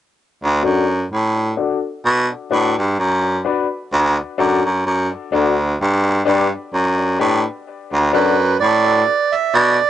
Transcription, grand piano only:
0.63 D4 F#4 A4 D5
1.57 D4 F#4 A4 D5
2.51 D4 F#4 B4 D5
3.45 D4 F#4 B4 D5
4.38 D4 F#4 A4 D5
5.32 D4 F#4 A4 D5
6.25 D4 G4 B4 D5
7.19 D4 G4 B4 D5
8.13 D4 F#4 A4 D5

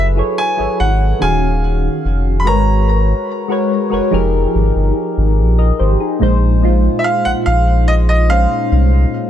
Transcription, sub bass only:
Already playing: F#1
0.59 G#1
0.80 G#1
1.22 D#1
2.05 F1
2.46 G#1
3.92 F1
4.13 F1
4.55 G#1
4.76 G1
5.17 G#1
5.38 A#1
5.80 G#1
6.21 A#1
7.26 A#1
7.47 A#1
8.72 C2

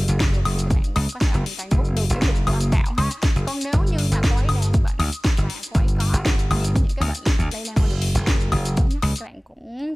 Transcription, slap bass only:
0.08 F#1
0.45 F#1
0.96 C#2
1.34 F#1
1.72 F#1
2.10 F#1
2.47 F#1
2.98 C#2
3.36 F#1
3.73 G1
4.11 G1
4.49 G1
4.99 D2
5.38 G1
5.75 G1
6.13 G1
6.50 G1
7.00 D2
7.39 D2
7.76 F#1
8.14 F#1
8.52 F#1
9.03 C#2

